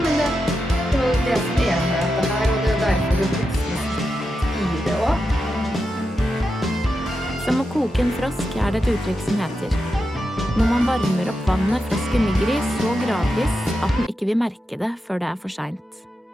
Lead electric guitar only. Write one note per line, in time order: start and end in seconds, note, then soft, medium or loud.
0.06 0.46 E4 medium
0.70 1.22 F4 loud
1.23 1.56 F4 loud
1.56 3.06 E4 loud
3.76 3.97 C5 medium
3.76 3.98 E5 medium
3.98 4.19 C5 medium
3.98 4.20 E5 medium
4.21 4.41 C5 medium
4.21 4.42 E5 medium
4.42 4.63 F#4 medium
4.42 4.64 D5 medium
4.65 4.85 F#4 medium
4.65 4.87 D5 medium
4.88 5.08 F#4 medium
4.88 5.09 D5 medium
5.09 5.29 D4 medium
5.09 5.30 B4 medium
5.31 5.51 D4 medium
5.31 5.53 B4 medium
5.54 5.74 D4 medium
5.54 5.75 B4 medium
5.76 5.96 A4 medium
6.43 6.63 A4 medium
6.63 6.84 C5 medium
6.86 7.07 D5 medium
7.07 7.28 F5 medium
7.30 7.51 F5 loud
9.94 10.15 A4 medium
10.16 10.37 D5 medium
10.38 10.59 D5 medium
10.59 10.81 F5 medium
10.81 11.03 D5 loud
11.92 12.12 A4 medium
11.92 12.12 F5 loud
12.13 12.33 A4 medium
12.13 12.35 F5 medium
12.35 12.56 A4 medium
12.35 12.57 F5 medium
12.58 12.77 F#4 medium
12.58 12.79 D5 loud
12.79 12.99 F#4 medium
12.79 13.01 D5 medium
13.01 13.22 F#4 medium
13.01 13.23 D5 medium
13.24 13.44 A4 medium
13.24 13.45 C5 medium
13.46 13.66 A4 medium
13.46 13.67 C5 medium
13.68 13.88 A4 medium
13.68 13.88 C5 medium
13.90 14.07 C5 medium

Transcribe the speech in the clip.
Men det, det er jo det som er med dette her, og det er derfor du plutselig sitter i det òg. Som å koke en frosk er det et uttrykk som heter når man varmer opp vannet frosken ligger i så gradvis at den ikke vil merke det før det er for seint.